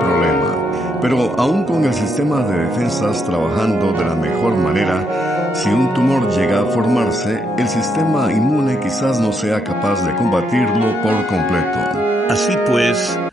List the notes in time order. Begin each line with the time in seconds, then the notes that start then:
Already playing: A#2 C#3 F#4 A#4
0.23 F#2 D#4
0.51 D#2 F#3 F#4
0.80 F3
1.08 F#2 D#3 F#4
1.37 C#3
1.65 G#2 B2 D#4
1.94 A#2
2.23 G#2 D#3 B3
2.80 C#3 F3 C#4
3.08 B2
3.36 A#2 G#3 F4
3.66 G#2
3.93 A#2 F#3 F#4
4.22 B2 G#4
4.50 C#3 F#4
4.79 D#3
5.07 D#3 F#3 A#4 F#5
5.35 F3
5.64 D#3 F#3 F#4 A#5
5.92 C#3
6.20 C3 G#3 D#5
6.48 A#3
6.76 A#2 G#3 D#4 F#5
7.34 G#2 F3 C#4 G#5
7.63 D#3
7.92 F3
8.21 F#3
8.50 G#2 G#3 D#4 D#5
8.80 C4
9.08 D#3
9.37 A#3
9.66 F3 C#4 G#5
9.95 F#3
10.23 F3 F4 A#5
10.51 G#3 G#5
10.80 A#3 F#4 F#5
11.08 C4 G#4
11.37 C#4 F#4 G#5
11.66 F#5
11.93 G#3 G#4 F5
12.23 A#3 D#5
12.50 G#3 A#4
12.79 F#3 G#4
13.07 F3 C#4 F5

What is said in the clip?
problema. Pero aún con el sistema de defensas trabajando de la mejor manera, si un tumor llega a formarse, el sistema inmune quizás no sea capaz de combatirlo por completo. Así pues,